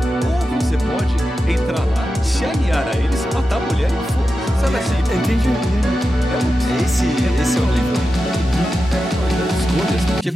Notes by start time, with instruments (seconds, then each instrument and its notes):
Already playing: tine electric piano B2 B3 D4 A4 B4, supersaw synth B3 F#4 A4 D5 F#5, riser
0.02 synth arpeggio sound B3, closed hi-hat
0.12 synth arpeggio sound F#4
0.20 tine electric piano B2 B3 D4 A4 C#5, synth arpeggio sound A3, kick, closed hi-hat
0.32 synth arpeggio sound D5
0.41 synth arpeggio sound A3, closed hi-hat
0.50 tine electric piano B2 B3 D4 A4 E5, synth arpeggio sound D4
0.60 synth arpeggio sound B3, kick, closed hi-hat
0.70 synth arpeggio sound F#4
0.79 tine electric piano B2 B3 D4 A4 D5, synth arpeggio sound A3, closed hi-hat
0.90 supersaw synth B3 F#4 A4 D5 F#5, synth arpeggio sound D5
0.99 synth arpeggio sound A3, kick, closed hi-hat
1.09 supersaw synth B3 F#4 A4 D5 B5, synth arpeggio sound D4
1.17 tine electric piano B2 B3 D4 A4 C#5, synth arpeggio sound B3, closed hi-hat
1.29 synth arpeggio sound F#4
1.37 synth arpeggio sound A3, supersaw synth B3 F#4 A4 D5 F#5, kick, closed hi-hat
1.47 tine electric piano B2 B3 D4 A4 B4, supersaw synth B3 F#4 A4 D5 F#5, synth arpeggio sound D5
1.57 synth arpeggio sound A3, closed hi-hat
1.67 synth arpeggio sound D4
1.76 tine electric piano F#3 C#4 G4 A#4 E5, supersaw synth A#3 E4 G4 C#5 F#5, kick, closed hi-hat
1.86 synth arpeggio sound F#4
1.96 synth arpeggio sound A#3, closed hi-hat
2.05 tine electric piano F#3 C#4 G4 A#4 G5, synth arpeggio sound C#5
2.15 synth arpeggio sound A#3, kick, closed hi-hat
2.25 synth arpeggio sound E4
2.34 tine electric piano F#3 C#4 G4 A#4 F#5, synth arpeggio sound C#4, closed hi-hat
2.44 supersaw synth A#3 E4 G4 C#5 G5, synth arpeggio sound F#4
2.54 synth arpeggio sound A#3, kick, closed hi-hat
2.64 synth arpeggio sound C#5
2.72 tine electric piano F#3 C#4 G4 A#4 E5, synth arpeggio sound A#3, supersaw synth A#3 E4 G4 C#5 F#5, closed hi-hat
2.83 synth arpeggio sound E4
2.92 synth arpeggio sound C#4, kick, closed hi-hat
3.01 tine electric piano F#3 C#4 G4 A#4 C#5, synth arpeggio sound F#4
3.12 synth arpeggio sound A#3, closed hi-hat
3.22 synth arpeggio sound C#5
3.30 tine electric piano F#3 C#4 G4 A#4 E5, kick, closed hi-hat
3.41 synth arpeggio sound E4
3.51 synth arpeggio sound C#4, closed hi-hat
3.60 tine electric piano F#3 C#4 G4 A#4 G5, synth arpeggio sound F#4
3.70 synth arpeggio sound A#3, kick, closed hi-hat
3.80 synth arpeggio sound C#5
3.88 tine electric piano F#3 C#4 G4 A#4 F#5, synth arpeggio sound A#3, closed hi-hat
3.99 supersaw synth A#3 E4 G4 C#5 F#5, synth arpeggio sound E4
4.09 synth arpeggio sound C#4, kick, closed hi-hat
4.19 supersaw synth A#3 E4 G4 C#5 A#5, synth arpeggio sound F#4
4.28 synth arpeggio sound A#3, closed hi-hat
4.38 supersaw synth A#3 E4 G4 C#5 G5, synth arpeggio sound C#5
4.46 tine electric piano F#3 C#4 G4 A#4 E5, synth arpeggio sound A#3, kick, closed hi-hat
4.57 tine electric piano F#3 C#4 G4 A#4 C#5, synth arpeggio sound E4
4.66 supersaw synth A#3 E4 G4 C#5 E5, synth arpeggio sound C#4, closed hi-hat
4.77 synth arpeggio sound F#4
4.85 tine electric piano B2 B3 D4 A4 C#5, synth arpeggio sound A3, supersaw synth B3 F#4 A4 F#5, kick, snare, closed hi-hat
4.96 synth arpeggio sound D5
5.05 synth arpeggio sound A3, closed hi-hat
5.14 tine electric piano B2 B3 D4 A4 E5, synth arpeggio sound D4
5.25 synth arpeggio sound B3, kick, snare, closed hi-hat
5.35 synth arpeggio sound F#4
5.43 tine electric piano B2 B3 D4 A4 D5, synth arpeggio sound A3, closed hi-hat
5.54 supersaw synth B3 F#4 A4 D5 A5, synth arpeggio sound D5
5.63 synth arpeggio sound A3, kick, snare, closed hi-hat
5.73 synth arpeggio sound D4
5.82 tine electric piano B2 B3 D4 A4 C#5, synth arpeggio sound B3, supersaw synth B3 F#4 A4 D5 F#5, closed hi-hat
5.93 synth arpeggio sound F#4
6.02 synth arpeggio sound A3, kick, snare, closed hi-hat
6.11 tine electric piano B2 B3 D4 A4 B4, synth arpeggio sound D5
6.22 synth arpeggio sound A3, closed hi-hat
6.32 synth arpeggio sound D4
6.40 tine electric piano B2 B3 D4 A4 C#5, synth arpeggio sound B3, kick, snare, closed hi-hat
6.51 synth arpeggio sound F#4
6.60 synth arpeggio sound A3, closed hi-hat
6.69 tine electric piano B2 B3 D4 A4 E5, synth arpeggio sound D5
6.80 synth arpeggio sound A3, kick, snare, closed hi-hat
6.90 synth arpeggio sound D4
6.98 tine electric piano B2 B3 D4 A4 D5, synth arpeggio sound B3, closed hi-hat
7.09 supersaw synth B3 F#4 A4 D5 F#5, synth arpeggio sound F#4
7.18 synth arpeggio sound A3, kick, snare, closed hi-hat
7.28 supersaw synth B3 F#4 A4 D5 B5, synth arpeggio sound D5
7.37 tine electric piano B2 B3 D4 A4 C#5, synth arpeggio sound A3, closed hi-hat
7.48 synth arpeggio sound D4
7.57 synth arpeggio sound B3, supersaw synth B3 F#4 A4 D5 F#5, kick, snare, closed hi-hat
7.66 tine electric piano B2 B3 D4 A4 B4, supersaw synth B3 F#4 A4 D5 F#5, synth arpeggio sound F#4
7.76 synth arpeggio sound A3, closed hi-hat
7.86 synth arpeggio sound D5
7.95 tine electric piano F#3 F#4 A4 C#5 E5, synth arpeggio sound A3, supersaw synth C#4 F#4 A4 E5 F#5, kick, snare, closed hi-hat
8.06 synth arpeggio sound E4
8.15 synth arpeggio sound C#4, snare, closed hi-hat
8.24 tine electric piano F#3 F#4 A4 C#5 E5, synth arpeggio sound F#4
8.34 synth arpeggio sound A3, kick, snare, closed hi-hat
8.45 synth arpeggio sound E5
8.53 tine electric piano F#3 F#4 A4 C#5 F#5, synth arpeggio sound A3, snare, closed hi-hat
8.64 supersaw synth C#4 F#4 A4 E5 A5, synth arpeggio sound E4
8.73 synth arpeggio sound C#4, kick, snare, closed hi-hat
8.83 synth arpeggio sound F#4
8.91 tine electric piano F#3 F#4 A4 C#5 E5, synth arpeggio sound A3, supersaw synth C#4 F#4 A4 E5 F#5, snare, closed hi-hat
9.03 synth arpeggio sound E5
9.12 synth arpeggio sound A3, kick, snare, closed hi-hat
9.21 tine electric piano F#3 F#4 A4 C#5 E5, synth arpeggio sound E4
9.31 synth arpeggio sound C#4, snare, closed hi-hat
9.41 synth arpeggio sound F#4
9.49 tine electric piano F#3 F#4 A4 C#5 E5, synth arpeggio sound A3, kick, snare, closed hi-hat
9.61 synth arpeggio sound E5, snare
9.70 synth arpeggio sound A3, snare, closed hi-hat
9.79 tine electric piano F#3 F#4 A4 C#5 E5, synth arpeggio sound E4, snare
9.89 synth arpeggio sound C#4, kick, snare, closed hi-hat
9.99 synth arpeggio sound F#4, snare
10.07 tine electric piano F#3 F#4 A4 C#5 F#5, synth arpeggio sound A3, snare, closed hi-hat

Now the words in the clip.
Ou você pode entrar lá, se aliar a eles e matar a mulher e fo... Sabe assim? Entendi, entendi. É uma opção. É esse- assim, é esse muito é o além nível. do gameplay, porque- é muito além das escolhas, porque Uhum.